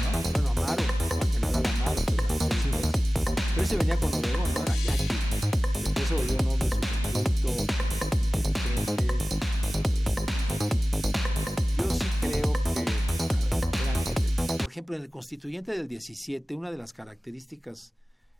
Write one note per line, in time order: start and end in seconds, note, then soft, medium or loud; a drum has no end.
0.03 closed hi-hat soft
0.03 tambourine soft
0.14 0.21 E2 loud
0.14 open hi-hat loud
0.24 0.32 E1 medium
0.24 closed hi-hat soft
0.24 tambourine medium
0.35 kick loud
0.35 closed hi-hat medium
0.35 ride medium
0.35 tambourine medium
0.46 closed hi-hat soft
0.46 tambourine soft
0.57 0.64 E2 medium
0.57 open hi-hat loud
0.68 0.75 E2 medium
0.68 closed hi-hat soft
0.68 tambourine medium
0.78 kick loud
0.78 snare loud
0.78 closed hi-hat medium
0.78 ride medium
0.89 cross-stick medium
0.89 closed hi-hat soft
0.89 tambourine soft
1.00 1.07 E2 loud
1.00 open hi-hat loud
1.11 1.18 E2 medium
1.11 cross-stick medium
1.11 closed hi-hat soft
1.11 tambourine medium
1.21 kick loud
1.21 closed hi-hat loud
1.21 ride medium
1.21 tambourine medium
1.32 closed hi-hat soft
1.32 tambourine soft
1.43 1.50 D#2 medium
1.43 kick medium
1.43 open hi-hat loud
1.54 1.61 D#2 medium
1.54 closed hi-hat soft
1.54 tambourine medium
1.65 kick loud
1.65 snare loud
1.65 closed hi-hat loud
1.65 ride medium
1.65 tambourine medium
1.76 closed hi-hat soft
1.76 tambourine soft
1.86 1.94 D#2 loud
1.86 open hi-hat loud
1.97 2.04 D#1 medium
1.97 closed hi-hat soft
1.97 tambourine medium
2.08 kick loud
2.08 closed hi-hat medium
2.08 ride medium
2.08 tambourine medium
2.19 cross-stick medium
2.19 closed hi-hat soft
2.19 tambourine soft
2.29 2.37 D#2 medium
2.29 open hi-hat loud
2.40 2.48 D#2 medium
2.40 closed hi-hat soft
2.40 tambourine medium
2.51 kick loud
2.51 snare loud
2.51 closed hi-hat loud
2.51 ride medium
2.51 tambourine medium
2.62 closed hi-hat soft
2.62 tambourine soft
2.73 2.80 D#2 loud
2.73 open hi-hat loud
2.83 2.91 D#2 medium
2.83 closed hi-hat soft
2.83 tambourine medium
2.94 kick loud
2.94 closed hi-hat loud
2.94 ride medium
2.94 tambourine medium
3.05 closed hi-hat soft
3.05 tambourine soft
3.16 3.23 D#2 medium
3.16 kick medium
3.16 open hi-hat loud
3.27 3.34 D#2 medium
3.27 cross-stick medium
3.27 closed hi-hat soft
3.27 tambourine medium
3.37 kick loud
3.37 snare loud
3.37 closed hi-hat loud
3.37 ride medium
3.37 tambourine medium
3.48 closed hi-hat soft
3.48 tambourine soft
3.59 3.66 D#2 loud
3.59 open hi-hat loud
3.70 3.77 D#1 medium
3.70 closed hi-hat soft
3.70 tambourine medium
3.80 kick loud
3.80 closed hi-hat loud
3.80 ride medium
3.80 tambourine medium
3.91 cross-stick medium
3.91 closed hi-hat soft
3.91 tambourine soft
4.02 4.09 D#2 medium
4.02 open hi-hat loud
4.13 4.20 D#2 medium
4.13 closed hi-hat soft
4.13 tambourine medium
4.24 kick loud
4.24 snare loud
4.24 closed hi-hat loud
4.24 ride medium
4.34 cross-stick medium
4.34 closed hi-hat soft
4.34 tambourine soft
4.45 4.53 D#2 loud
4.45 open hi-hat loud
4.56 4.63 D#2 medium
4.56 cross-stick medium
4.56 closed hi-hat soft
4.56 tambourine medium
4.67 kick loud
4.67 closed hi-hat loud
4.67 crash medium
4.67 ride medium
4.67 tambourine medium
4.78 closed hi-hat soft
4.78 tambourine soft
4.88 4.96 G#1 medium
4.88 kick medium
4.88 open hi-hat loud
4.99 5.07 G#1 medium
4.99 closed hi-hat soft
4.99 tambourine medium
5.10 kick loud
5.10 snare loud
5.10 closed hi-hat loud
5.10 ride medium
5.10 tambourine medium
5.21 closed hi-hat soft
5.21 tambourine soft
5.31 5.39 G#1 loud
5.31 open hi-hat loud
5.42 5.50 G#2 medium
5.42 closed hi-hat soft
5.42 tambourine medium
5.53 kick loud
5.53 closed hi-hat medium
5.53 ride medium
5.53 tambourine soft
5.64 cross-stick medium
5.64 closed hi-hat soft
5.64 tambourine soft
5.75 5.82 G#1 medium
5.75 open hi-hat loud
5.85 5.93 G#1 medium
5.85 tambourine medium
5.96 kick loud
5.96 snare loud
5.96 closed hi-hat loud
5.96 ride medium
5.96 tambourine medium
6.07 closed hi-hat soft
6.07 tambourine soft
6.18 6.25 G#1 loud
6.18 open hi-hat loud
6.29 6.36 G#1 medium
6.29 closed hi-hat soft
6.29 tambourine medium
6.39 kick loud
6.39 closed hi-hat medium
6.39 ride medium
6.39 tambourine medium
6.50 closed hi-hat soft
6.50 tambourine soft
6.61 6.68 G#1 medium
6.61 kick medium
6.61 open hi-hat loud
6.72 6.79 G#1 medium
6.72 cross-stick medium
6.72 tambourine medium
6.82 kick loud
6.82 snare loud
6.82 closed hi-hat medium
6.82 ride medium
6.82 tambourine medium
6.93 closed hi-hat soft
6.93 tambourine soft
7.04 7.12 G#1 loud
7.04 open hi-hat loud
7.15 7.22 G#2 medium
7.15 closed hi-hat soft
7.15 tambourine medium
7.26 kick loud
7.26 closed hi-hat medium
7.26 ride medium
7.26 tambourine soft
7.37 closed hi-hat soft
7.37 tambourine soft
7.47 7.55 G#1 medium
7.47 open hi-hat loud
7.58 7.66 G#1 medium
7.58 closed hi-hat soft
7.58 tambourine medium
7.69 kick loud
7.69 snare loud
7.69 closed hi-hat medium
7.69 ride medium
7.69 tambourine medium
7.80 cross-stick medium
7.80 closed hi-hat soft
7.80 tambourine soft
7.91 7.98 G#1 loud
7.91 open hi-hat loud
8.01 8.09 G#1 medium
8.01 cross-stick medium
8.01 tambourine medium
8.12 kick loud
8.12 closed hi-hat medium
8.12 ride medium
8.12 tambourine medium
8.23 closed hi-hat soft
8.23 tambourine soft
8.34 8.41 G#1 loud
8.34 kick medium
8.34 open hi-hat loud
8.44 8.52 G#1 medium
8.44 closed hi-hat soft
8.44 tambourine medium
8.55 kick loud
8.55 snare loud
8.55 closed hi-hat loud
8.55 ride medium
8.55 tambourine medium
8.66 closed hi-hat soft
8.66 tambourine soft
8.77 8.84 G#1 loud
8.77 open hi-hat loud
8.88 8.95 G#2 medium
8.88 closed hi-hat soft
8.88 tambourine medium
8.98 kick loud
8.98 closed hi-hat medium
8.98 ride medium
8.98 tambourine medium
9.09 cross-stick medium
9.09 closed hi-hat soft
9.09 tambourine soft
9.20 9.27 G#1 loud
9.20 open hi-hat loud
9.31 9.38 G#1 medium
9.31 closed hi-hat soft
9.31 tambourine medium
9.42 kick loud
9.42 snare loud
9.42 closed hi-hat medium
9.42 ride medium
9.42 tambourine medium
9.52 closed hi-hat soft
9.52 tambourine soft
9.63 9.71 G#1 loud
9.63 open hi-hat loud
9.74 9.81 G#1 medium
9.74 closed hi-hat soft
9.74 tambourine medium
9.85 kick loud
9.85 closed hi-hat medium
9.85 ride medium
9.85 tambourine medium
9.96 closed hi-hat soft
9.96 tambourine soft
10.06 10.14 G#1 loud
10.06 kick medium
10.06 open hi-hat loud
10.17 10.25 G#1 medium
10.17 cross-stick medium
10.17 tambourine medium
10.28 kick loud
10.28 snare loud
10.28 closed hi-hat medium
10.28 ride medium
10.28 tambourine medium
10.39 closed hi-hat soft
10.39 tambourine soft
10.50 10.57 G#1 loud
10.50 open hi-hat loud
10.60 10.68 G#2 medium
10.60 closed hi-hat soft
10.60 tambourine medium
10.71 kick loud
10.71 closed hi-hat medium
10.71 ride medium
10.71 tambourine medium
10.82 closed hi-hat soft
10.82 tambourine soft
10.93 11.00 G#1 medium
10.93 open hi-hat loud
11.03 11.11 G#1 medium
11.03 closed hi-hat soft
11.03 tambourine medium
11.14 kick loud
11.14 snare loud
11.14 closed hi-hat medium
11.14 ride medium
11.25 cross-stick medium
11.25 closed hi-hat soft
11.25 tambourine soft
11.36 11.43 G#1 loud
11.36 open hi-hat loud
11.47 11.54 G#1 medium
11.47 cross-stick medium
11.47 tambourine medium
11.57 kick loud
11.57 closed hi-hat medium
11.57 ride medium
11.57 tambourine medium
11.68 closed hi-hat soft
11.68 tambourine soft
11.79 11.86 E2 medium
11.79 kick medium
11.79 open hi-hat loud
11.90 11.97 E2 medium
11.90 closed hi-hat soft
11.90 tambourine medium
12.01 kick loud
12.01 snare loud
12.01 closed hi-hat medium
12.01 ride medium
12.01 tambourine medium
12.11 closed hi-hat soft
12.11 tambourine soft
12.22 12.30 E2 loud
12.22 open hi-hat loud
12.33 12.40 E1 medium
12.33 closed hi-hat soft
12.33 tambourine medium
12.44 kick loud
12.44 closed hi-hat medium
12.44 ride medium
12.44 tambourine medium
12.55 cross-stick medium
12.55 closed hi-hat soft
12.55 tambourine soft
12.65 12.73 E2 loud
12.65 open hi-hat loud
12.76 12.84 E2 medium
12.76 closed hi-hat soft
12.76 tambourine medium
12.87 kick loud
12.87 snare loud
12.87 closed hi-hat medium
12.87 ride medium
12.87 tambourine medium
12.98 closed hi-hat soft
12.98 tambourine soft
13.08 13.16 E2 loud
13.08 open hi-hat loud
13.19 13.27 E2 medium
13.19 tambourine medium
13.30 kick loud
13.30 closed hi-hat medium
13.30 ride medium
13.30 tambourine medium
13.41 closed hi-hat soft
13.41 tambourine soft
13.52 13.59 E2 loud
13.52 kick medium
13.52 open hi-hat loud
13.62 13.70 E2 medium
13.62 cross-stick medium
13.62 tambourine medium
13.73 kick loud
13.73 snare loud
13.73 closed hi-hat loud
13.73 ride medium
13.73 tambourine medium
13.84 closed hi-hat soft
13.84 tambourine soft
13.95 14.02 E2 loud
13.95 open hi-hat loud
14.06 14.13 E1 medium
14.06 closed hi-hat soft
14.06 tambourine medium
14.16 kick loud
14.16 closed hi-hat medium
14.16 ride medium
14.16 tambourine medium
14.27 closed hi-hat soft
14.27 tambourine soft
14.38 14.45 E2 medium
14.38 open hi-hat loud
14.49 14.56 E2 medium
14.49 closed hi-hat soft
14.49 tambourine medium
14.60 kick loud
14.60 snare loud
14.60 closed hi-hat medium
14.60 ride medium
14.60 tambourine medium